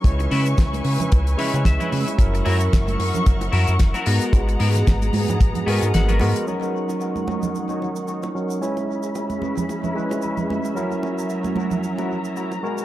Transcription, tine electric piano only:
X:1
M:4/4
L:1/8
Q:"Swing 16ths" 1/4=112
K:C#dor
V:1 name="Tine electric piano"
[G,CEc]4- [G,CEc] [G,CEB]3 | [F,CEA]6- [F,CEA] [G,B,FA] | [G,B,F]4- [G,B,F] [G,B,FA]2 [G,B,FA] | [F,CDA]6- [F,CDA] [F,CDA] |
[G,CEc]4- [G,CEc] [G,CEB]3 | [F,CEA]6- [F,CEA] [G,B,FA] |]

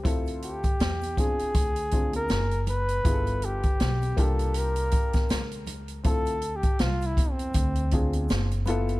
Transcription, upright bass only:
X:1
M:4/4
L:1/16
Q:"Swing 16ths" 1/4=80
K:Dm
V:1 name="Upright bass" clef=bass
D,,4 E,,3 z D,,4 _G,,,4 | G,,,4 =B,,,2 C,,4 z2 ^C,,4 | D,,3 z C,,2 E,,2 D,,4 ^F,,,4 |]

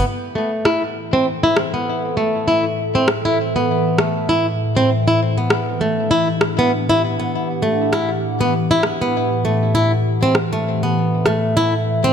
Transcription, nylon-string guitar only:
X:1
M:4/4
L:1/16
Q:"Swing 16ths" 1/4=99
K:Em
V:1 name="Nylon-string guitar"
z2 A,2 E z2 C z E z B,3 A,2 | E z2 C z E z B,3 A,2 E z2 C | z E z B,3 A,2 E z2 B, z E z B,- | B,2 A,2 E z2 B, z E z B,3 A,2 |
E z2 C z A,2 B,3 A,2 E z2 C |]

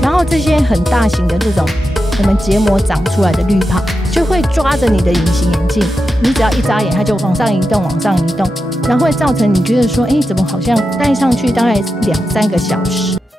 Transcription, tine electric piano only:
X:1
M:4/4
L:1/8
Q:"Swing 16ths" 1/4=109
K:C#phr
V:1 name="Tine electric piano"
z8 | z8 | z8 | [C,CEB^d]8 |
[C,CEBe]6- [C,CEBe] [F,CGAe]- | [F,CGAe]6 [F,CGAe]2 |]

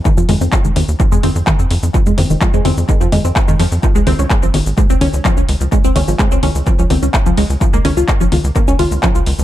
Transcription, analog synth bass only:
X:1
M:4/4
L:1/16
Q:1/4=127
K:Dblyd
V:1 name="Analog synth bass" clef=bass
z F,, F,, F,, z F,,, E,, E,, z F,, F,, F,, z F,, F,, F,, | z F,, F,, F,,, z F,, F,, F,, z F,, F,, F,, z F,, F,, F,, | z D,, D,, D,, z A,,, A,,, A,,, z D,, D,, D,, z D,, D,, D,, | z D,, D,, A,,, z D,, D,, D,, z D,, D,, D,, z D,, D,, D,, |
z D,, D,, D,, z A,,, D,, D,, z D,, D,, D,, z D,, D,, D,, |]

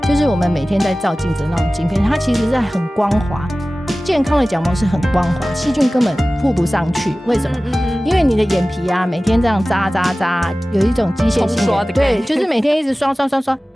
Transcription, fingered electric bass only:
X:1
M:4/4
L:1/16
Q:1/4=78
K:Dphr
V:1 name="Fingered electric bass" clef=bass
G,,,4- G,,, z G,,,4 G,,,4 z2 | F,,,8 F,,,2 F,,,4 z2 | D,,4- D,, z D,,4 D,,4 z2 | F,,4- F,, z F,,4 F,,4 z2 |]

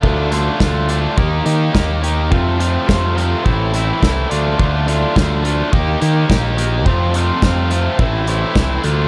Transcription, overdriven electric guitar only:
X:1
M:4/4
L:1/8
Q:1/4=106
K:F
V:1 name="Overdriven electric guitar"
[D,A,DF] [D,A,DF] [D,A,DF] [D,A,DF] [_E,B,_EG] [E,B,EG] [E,B,EG] [E,B,EG] | [F,,C,F,A,CF] [F,,C,F,A,CF] [F,,C,F,A,CF] [F,,C,F,A,CF] [A,,E,A,CE] [A,,E,A,CE] [A,,E,A,CE] [D,A,DF] | [D,A,DF] [D,A,DF] [D,A,DF] [D,A,DF] [_E,B,_EG] [E,B,EG] [E,B,EG] [E,B,EG] | [F,,C,F,A,CF] [F,,C,F,A,CF] [F,,C,F,A,CF] [F,,C,F,A,CF] [A,,E,A,CE] [A,,E,A,CE] [A,,E,A,CE] [D,A,DF] |]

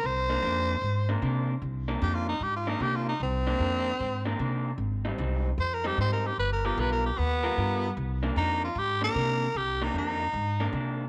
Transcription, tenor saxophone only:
X:1
M:4/4
L:1/8
Q:"Swing" 1/4=151
K:Cm
V:1 name="Tenor saxophone"
c6 z2 | z2 (3G F E (3G F E (3G F E | C6 z2 | z4 (3c B G (3c B G |
(3=B ^A G (3B A G =B,4 | z2 E F G B3 | G E E4 z2 |]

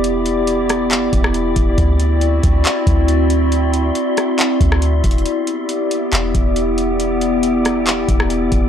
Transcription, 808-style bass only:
X:1
M:4/4
L:1/8
Q:1/4=138
K:Em
V:1 name="808-style bass" clef=bass
E,,,4- E,,, E,,,2 E,,, | D,,3 D,, z D,,3- | D,,2 z3 D,,2 E,,, | z4 E,,, E,,,3- |
E,,,4- E,,, E,,,2 E,,, |]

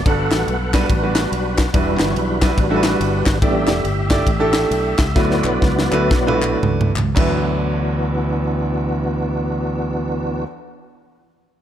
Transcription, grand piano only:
X:1
M:4/4
L:1/16
Q:"Swing" 1/4=131
K:D
V:1 name="Grand piano"
[G,B,DFA]4 z2 [G,B,DFB]2 z [G,B,DFB]4- [G,B,DFB] z2 | [G,DEFB]4 z2 [G,DEFB]2 z [G,DEFAB]4- [G,DEFAB] z2 | [A,DEGd]4 z2 [A,DEGd]2 z [A,DEGA]4- [A,DEGA] z2 | [A,DEFB]4 z2 [A,DEFB]2 z [A,DE=F^FB]4- [A,DE=F^FB] z2 |
[F,DEB]16- | [F,DEB]16 |]
V:2 name="Grand piano" clef=bass
G,,6 z8 z2 | E,6 z8 z2 | A,,6 z8 z2 | D,6 z8 z2 |
D,,16- | D,,16 |]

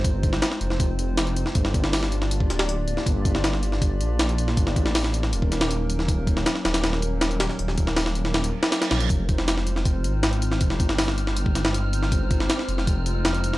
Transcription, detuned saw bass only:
X:1
M:4/4
L:1/8
Q:1/4=159
K:Fdor
V:1 name="Detuned saw bass" clef=bass
G,,,2 z F,,,4 z | G,,,4- G,,, D,,,2 z | G,,,4- G,,, B,,,3 | G,,, =A,,,3 E,,,4- |
E,,,2 z E,,,4 z | E,,,4- E,,, z2 B,,, | F,,,4- F,,, A,,,3 | F,,, G,,,6- G,,,- |
G,,,2 z F,,,4 z |]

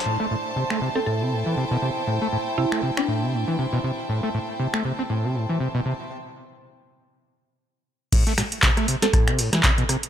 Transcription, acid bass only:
X:1
M:4/4
L:1/16
Q:"Swing 16ths" 1/4=119
K:Am
V:1 name="Acid bass" clef=bass
A,, A, A,, z C, A, C, C A,, C, A,, E, C, B,, C, z | A,, A, A,, z C, A, C, C A,, C, A,, E, C, B,, C, z | A,, A, A,, z C, A, C, C A,, C, A,, E, C, B,, C, z | z16 |
A,, A, A,, z C, A, C, C A,, C, A,, E, C, B,, C, z |]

